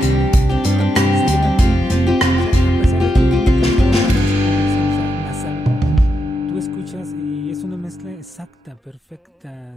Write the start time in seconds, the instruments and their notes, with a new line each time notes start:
0.01 picked electric bass C2, steel-string acoustic guitar G3 C4 D4 G4, closed hi-hat
0.33 picked electric bass C2, kick, closed hi-hat
0.49 steel-string acoustic guitar C4 D4 G4
0.64 picked electric bass G2, steel-string acoustic guitar G3 C4 D4 G4, closed hi-hat
0.78 steel-string acoustic guitar C4 D4 G4
0.95 picked electric bass G2, steel-string acoustic guitar C3 G3 C4 D4 G4, cross-stick, closed hi-hat
1.27 picked electric bass D2, steel-string acoustic guitar G3 C4 D4 G4, closed hi-hat
1.42 steel-string acoustic guitar C4 D4 G4
1.59 picked electric bass F1, steel-string acoustic guitar F3 C4 F4 G4, kick, closed hi-hat
1.90 picked electric bass F1, steel-string acoustic guitar F3 C4 F4 G4, closed hi-hat
2.06 steel-string acoustic guitar C4 F4 G4
2.21 picked electric bass F1, steel-string acoustic guitar F3 C4 F4 G4, cross-stick, closed hi-hat
2.38 steel-string acoustic guitar C4 F4 G4
2.53 picked electric bass F1, steel-string acoustic guitar F3 C4 F4 G4, kick, closed hi-hat
2.84 picked electric bass F1, kick
3.00 steel-string acoustic guitar C4 F4 G4
3.15 picked electric bass C2, steel-string acoustic guitar F3 C4 F4 G4, kick
3.31 steel-string acoustic guitar C4 F4 G4
3.46 picked electric bass C2, steel-string acoustic guitar F3 C4 F4 G4, kick
3.63 snare
3.78 picked electric bass G1, steel-string acoustic guitar F3 C4 F4 G4, kick
3.94 steel-string acoustic guitar C4 F4 G4, snare
4.05 steel-string acoustic guitar G2 D3
4.09 picked electric bass G1, steel-string acoustic guitar G3 B3, kick, ride
4.15 steel-string acoustic guitar D4 G4
5.66 mid tom
5.82 floor tom
5.98 kick